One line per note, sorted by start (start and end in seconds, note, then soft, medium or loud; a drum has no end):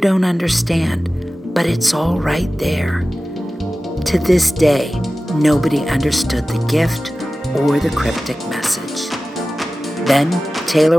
0.47 0.63 A#1 medium
0.47 1.43 F3 medium
0.47 1.44 A3 medium
0.47 2.15 A4 medium
0.47 2.15 D5 medium
0.47 closed hi-hat medium
0.51 1.46 D4 medium
0.61 closed hi-hat soft
0.72 1.10 F2 medium
0.72 0.91 A#3 medium
0.72 0.92 C4 medium
0.72 0.92 D4 medium
0.72 0.92 F4 medium
0.72 0.92 A4 medium
0.72 closed hi-hat medium
0.85 closed hi-hat soft
0.96 closed hi-hat medium
1.09 1.16 F1 medium
1.09 1.42 C4 medium
1.09 1.42 D4 medium
1.09 1.42 F4 medium
1.09 1.42 A4 medium
1.09 closed hi-hat soft
1.20 closed hi-hat medium
1.33 closed hi-hat soft
1.43 1.91 F3 medium
1.43 1.92 A3 medium
1.43 1.57 A#3 medium
1.43 1.57 C4 medium
1.43 1.57 D4 medium
1.43 1.94 D4 medium
1.43 1.57 F4 medium
1.43 1.57 A4 medium
1.43 closed hi-hat medium
1.57 closed hi-hat soft
1.68 1.76 A#2 medium
1.68 1.87 A#3 medium
1.68 1.88 C4 medium
1.68 1.88 D4 medium
1.68 1.88 F4 medium
1.68 1.88 A4 loud
1.68 closed hi-hat medium
1.81 closed hi-hat soft
1.91 2.16 F3 medium
1.91 2.26 G3 medium
1.91 2.17 A3 medium
1.91 2.26 A#3 medium
1.91 2.26 D4 medium
1.91 2.14 D4 medium
1.91 2.26 F4 medium
1.91 2.26 A4 medium
1.91 closed hi-hat medium
2.05 2.12 F2 loud
2.05 closed hi-hat soft
2.15 2.31 G1 medium
2.15 3.37 A#3 medium
2.15 3.36 D4 medium
2.15 4.06 G4 medium
2.15 6.20 F5 medium
2.15 closed hi-hat medium
2.19 3.35 F3 medium
2.29 2.48 G3 medium
2.29 2.48 A#3 medium
2.29 2.48 D4 medium
2.29 2.48 F4 medium
2.29 2.48 A4 loud
2.29 closed hi-hat soft
2.40 2.55 G1 medium
2.40 closed hi-hat medium
2.53 closed hi-hat soft
2.64 3.03 F2 medium
2.64 2.83 G3 medium
2.64 2.83 A#3 medium
2.64 2.84 D4 medium
2.64 2.84 F4 medium
2.64 2.84 A4 medium
2.64 closed hi-hat medium
2.77 closed hi-hat soft
2.88 closed hi-hat medium
3.01 3.08 F1 medium
3.01 3.33 G3 medium
3.01 3.33 A#3 medium
3.01 3.33 D4 medium
3.01 3.34 F4 medium
3.01 3.34 A4 medium
3.01 closed hi-hat soft
3.12 closed hi-hat medium
3.25 closed hi-hat soft
3.35 3.83 F3 medium
3.35 3.49 G3 medium
3.35 3.49 A#3 medium
3.35 3.84 A#3 medium
3.35 3.49 D4 medium
3.35 3.85 D4 medium
3.35 3.49 F4 medium
3.35 3.49 A4 medium
3.35 closed hi-hat medium
3.49 closed hi-hat soft
3.60 3.68 G2 medium
3.60 3.79 G3 medium
3.60 3.80 A#3 medium
3.60 3.80 D4 medium
3.60 3.80 F4 medium
3.60 3.80 A4 loud
3.60 closed hi-hat medium
3.73 closed hi-hat soft
3.83 4.08 F3 medium
3.83 4.18 F#3 medium
3.83 4.18 A#3 medium
3.83 4.09 A#3 medium
3.83 4.08 D4 medium
3.83 4.18 D#4 medium
3.83 4.18 F4 medium
3.83 4.18 A#4 medium
3.83 closed hi-hat medium
3.97 4.04 D2 loud
3.97 closed hi-hat soft
4.07 4.23 D#2 medium
4.07 6.22 F#3 medium
4.07 5.28 A#3 medium
4.07 5.29 D#4 medium
4.07 5.28 F4 medium
4.07 8.12 F6 medium
4.07 closed hi-hat medium
4.12 5.26 F#3 medium
4.21 4.40 F#3 medium
4.21 4.40 A#3 medium
4.21 4.40 D#4 medium
4.21 4.40 F4 medium
4.21 4.40 A#4 loud
4.21 closed hi-hat soft
4.32 4.47 D#2 medium
4.32 closed hi-hat medium
4.45 closed hi-hat soft
4.56 4.64 A#1 medium
4.56 4.76 F#3 medium
4.56 4.76 A#3 medium
4.56 4.76 D#4 medium
4.56 4.76 F4 medium
4.56 4.76 A#4 medium
4.56 closed hi-hat medium
4.69 closed hi-hat soft
4.80 closed hi-hat medium
4.93 5.00 A#1 loud
4.93 5.25 F#3 medium
4.93 5.26 A#3 medium
4.93 5.26 D#4 medium
4.93 5.26 F4 medium
4.93 5.26 A#4 medium
4.93 closed hi-hat soft
5.04 closed hi-hat medium
5.17 closed hi-hat soft
5.27 5.74 F#3 medium
5.27 5.41 F#3 medium
5.27 5.41 A#3 medium
5.27 5.76 A#3 medium
5.27 5.41 D#4 medium
5.27 5.77 D#4 medium
5.27 5.41 F4 medium
5.27 5.77 F4 medium
5.27 5.41 A#4 medium
5.27 closed hi-hat medium
5.41 closed hi-hat soft
5.52 5.60 A#1 medium
5.52 5.71 F#3 medium
5.52 5.72 A#3 medium
5.52 5.72 D#4 medium
5.52 5.72 F4 medium
5.52 5.72 A#4 loud
5.52 closed hi-hat medium
5.65 closed hi-hat soft
5.75 6.24 F#3 medium
5.75 6.10 F#3 medium
5.75 6.10 A#3 medium
5.75 6.22 A#3 medium
5.75 6.10 D#4 medium
5.75 6.24 D#4 medium
5.75 6.10 F4 medium
5.75 6.25 F4 medium
5.75 6.10 A#4 medium
5.75 closed hi-hat medium
5.89 5.96 A#1 loud
5.89 closed hi-hat soft
6.00 6.15 D#2 medium
6.00 closed hi-hat medium
6.13 6.32 G3 medium
6.13 6.32 C4 medium
6.13 6.32 D4 medium
6.13 6.32 D#4 medium
6.13 6.32 A#4 loud
6.13 closed hi-hat soft
6.23 6.39 C2 loud
6.23 7.19 A#3 medium
6.23 7.20 D#4 medium
6.23 8.14 C5 medium
6.23 8.14 A#5 medium
6.23 closed hi-hat medium
6.27 7.21 G4 loud
6.37 closed hi-hat soft
6.48 6.86 A#2 medium
6.48 6.67 G3 medium
6.48 6.67 C4 medium
6.48 6.67 D4 medium
6.48 6.68 D#4 medium
6.48 6.68 A#4 medium
6.48 closed hi-hat medium
6.61 closed hi-hat soft
6.72 closed hi-hat medium
6.85 6.92 A#1 medium
6.85 7.17 G3 medium
6.85 7.17 C4 medium
6.85 7.18 D#4 medium
6.85 7.18 A#4 medium
6.85 7.18 D5 medium
6.85 closed hi-hat soft
6.96 closed hi-hat medium
7.09 closed hi-hat soft
7.19 7.33 G3 medium
7.19 7.67 A#3 medium
7.19 7.33 C4 medium
7.19 7.33 D4 medium
7.19 7.33 D#4 medium
7.19 7.68 D#4 medium
7.19 7.69 G4 medium
7.19 7.33 A#4 medium
7.19 closed hi-hat medium
7.19 reverse cymbal medium
7.33 closed hi-hat soft
7.44 7.52 C3 medium
7.44 closed hi-hat medium
7.57 7.76 G3 medium
7.57 7.76 C4 medium
7.57 7.76 D4 medium
7.57 7.76 D#4 medium
7.57 7.76 A#4 loud
7.57 closed hi-hat soft
7.67 8.16 A#3 medium
7.67 8.17 D#4 medium
7.67 8.17 G4 medium
7.67 closed hi-hat medium
7.81 7.88 G2 loud
7.81 closed hi-hat soft
7.92 8.07 C2 medium
7.92 8.37 A#3 medium
7.92 8.37 C4 medium
7.92 8.38 D4 medium
7.92 8.38 F4 medium
7.92 8.38 A#4 medium
7.92 closed hi-hat medium
8.05 closed hi-hat soft
8.16 8.31 A#1 medium
8.16 8.53 F3 medium
8.16 8.53 A3 loud
8.16 8.51 D4 loud
8.16 9.83 A5 medium
8.16 9.83 D6 medium
8.16 kick loud
8.16 clap soft
8.16 closed hi-hat medium
8.16 riser medium
8.29 closed hi-hat soft
8.40 8.79 F2 loud
8.40 8.59 A#3 medium
8.40 8.59 C4 medium
8.40 8.60 D4 medium
8.40 8.60 F4 medium
8.40 8.60 A4 medium
8.40 open hi-hat loud
8.52 8.64 A3 soft
8.52 8.64 D4 medium
8.52 closed hi-hat soft
8.64 8.86 F3 medium
8.64 8.88 A3 medium
8.64 8.89 D4 medium
8.64 kick loud
8.64 clap soft
8.64 closed hi-hat medium
8.77 8.84 F1 loud
8.77 9.09 C4 medium
8.77 9.10 D4 medium
8.77 9.10 F4 medium
8.77 9.10 A4 medium
8.77 closed hi-hat soft
8.88 9.01 F3 medium
8.88 9.02 A3 medium
8.88 8.99 D4 medium
8.88 open hi-hat loud
9.00 9.26 A3 soft
9.00 9.23 D4 medium
9.00 closed hi-hat soft
9.12 9.25 A#3 medium
9.12 9.25 C4 medium
9.12 9.25 D4 medium
9.12 9.25 F4 medium
9.12 9.25 A4 medium
9.12 kick loud
9.12 clap medium
9.12 closed hi-hat medium
9.24 9.36 A3 soft
9.24 9.36 D4 medium
9.24 closed hi-hat soft
9.35 9.44 A#2 medium
9.35 9.58 F3 medium
9.35 9.59 A3 medium
9.35 9.55 A#3 medium
9.35 9.55 C4 medium
9.35 9.56 D4 medium
9.35 9.60 D4 medium
9.35 9.56 F4 medium
9.35 9.56 A4 loud
9.35 open hi-hat loud
9.49 closed hi-hat soft
9.59 9.73 F3 medium
9.59 9.94 G3 medium
9.59 9.73 A3 medium
9.59 9.94 A#3 medium
9.59 9.94 D4 medium
9.59 9.71 D4 loud
9.59 9.94 F4 medium
9.59 9.94 A4 medium
9.59 kick loud
9.59 clap medium
9.59 closed hi-hat medium
9.72 9.80 F2 loud
9.72 9.84 A3 soft
9.72 9.84 D4 medium
9.72 closed hi-hat soft
9.84 9.99 G1 medium
9.84 10.55 F3 medium
9.84 10.47 A#3 medium
9.84 10.43 D4 medium
9.84 10.88 G4 medium
9.84 10.88 F5 medium
9.84 10.88 G5 medium
9.84 open hi-hat loud
9.97 10.15 G3 medium
9.97 10.16 A#3 medium
9.97 10.16 D4 medium
9.97 10.16 F4 medium
9.97 10.16 A4 loud
9.97 closed hi-hat soft
10.08 10.23 G1 loud
10.08 kick loud
10.08 clap medium
10.08 closed hi-hat medium
10.21 closed hi-hat soft
10.31 10.71 F2 loud
10.31 10.51 G3 medium
10.31 10.51 A#3 medium
10.31 10.51 D4 medium
10.31 10.52 F4 medium
10.31 10.52 A4 medium
10.31 open hi-hat loud
10.44 10.55 A#3 soft
10.44 10.56 D4 medium
10.44 closed hi-hat soft
10.55 10.78 F3 medium
10.55 10.80 A#3 medium
10.55 10.81 D4 loud
10.55 kick loud
10.55 clap medium
10.55 closed hi-hat medium
10.69 10.76 F1 loud
10.69 10.88 G3 medium
10.69 10.88 A#3 medium
10.69 10.88 D4 medium
10.69 10.88 F4 medium
10.69 10.88 A4 medium
10.69 closed hi-hat soft
10.79 10.88 F3 medium
10.79 10.88 A#3 medium
10.79 10.88 D4 medium
10.79 open hi-hat loud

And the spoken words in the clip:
don't understand, but it's all right there. To this day, nobody understood the gift or the cryptic message. Then Taylor